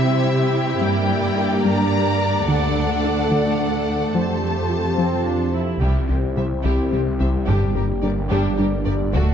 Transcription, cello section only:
Already playing: C3
0.82 G2
2.48 D2
4.15 F2
5.81 C3
6.09 C3
6.37 C3
6.64 C3
6.92 C3
7.19 C3
7.47 G2
7.75 G2
8.03 G2
8.30 G2
8.59 G2
8.86 G2
9.14 D2

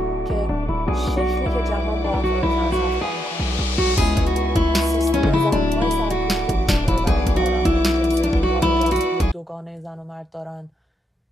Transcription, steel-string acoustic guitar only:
Already playing: F#4
0.49 D4
0.69 E4
0.88 G#4
1.17 F#4
1.46 E4
2.04 D4
2.24 F#4
2.43 E4
2.72 F#4
3.01 G#4
3.78 F#4
3.98 G#4
4.27 F#4
4.56 E4
5.14 C#4
5.33 E4
5.52 D4
5.81 E4
6.11 F#4
6.69 D4
6.88 E4
7.07 G#4
7.37 F#4
7.65 E4
8.24 D4
8.43 F#4
8.62 E4
8.91 F#4
9.21 G#4

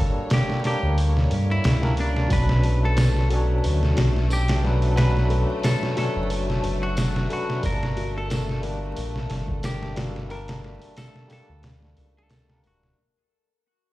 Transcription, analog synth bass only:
Already playing: G1
0.83 D2
1.32 G2
1.65 C#2
2.31 B1
3.66 D2
3.98 B1
6.16 F#1
6.64 F#1
7.64 G1
8.98 A#1
9.30 G1
11.49 D2
11.98 C#2
12.64 D1

